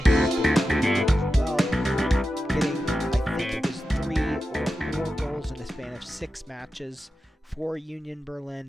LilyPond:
<<
  \new Staff \with { instrumentName = "Analog polysynth" } { \time 4/4 \key d \dorian \tempo 4 = 117 << { r2 a'16 <d' b'>16 <g' e''>16 <f' d''>16 <d' b'>16 a'8 r16 | r2. r16 <e' c''>16 <g' e''>16 <b' g''>16~ | <b' g''>16 r2. r8. | r1 | } \\ { <c' e' f' a'>4. <b e' f' a'>2 <d' e' g' b'>8~ | <d' e' g' b'>4. <c' e' g' b'>2~ <c' e' g' b'>8 | <c' e' f' a'>4. <b e' f' a'>2 <d' e' g' b'>8~ | <d' e' g' b'>4. <c' e' g' b'>2~ <c' e' g' b'>8 | } >> }
  \new Staff \with { instrumentName = "Slap bass" } { \clef bass \time 4/4 \key d \dorian d,8 r16 d,16 r16 d,16 g,8 g,,8 r8. b,,16 c,16 b,,16 | c,16 r8 b,,16 r8 a,,8 r16 a,,16 a,8 r8 cis,8 | d,8 r16 d,16 r16 d,16 g,,8 f,,8 r8. a,,16 c,16 b,,16 | c,16 r8 b,,16 r8 a,,8 a,,16 r16 e,16 c,16 a,,16 c,16 r16 c,16 | }
  \new DrumStaff \with { instrumentName = "Drums" } \drummode { \time 4/4 <cymc bd>8 hh16 hh16 <hc sn>16 hh16 hh16 hh16 <hh bd>8 <hh bd>16 hh16 <hc sn>16 hh16 hh16 hh16 | <hh bd>16 hh16 hh16 hh16 <hc sn>16 hh16 hh16 hh16 <hh bd>8 hh16 hh16 <hc sn>8 <hh bd>16 hh16 | <hh bd>8 hh16 hh16 <hc sn>8 hh16 hh16 <hh bd>8 <hh bd>16 hh16 <hc sn>16 hh16 hh16 hh16 | <hh bd>8 hh16 hh16 <hc sn>8 hh16 hh16 <hh bd>8 hh16 hh16 <hc sn>16 hh16 <hho bd>16 hh16 | }
>>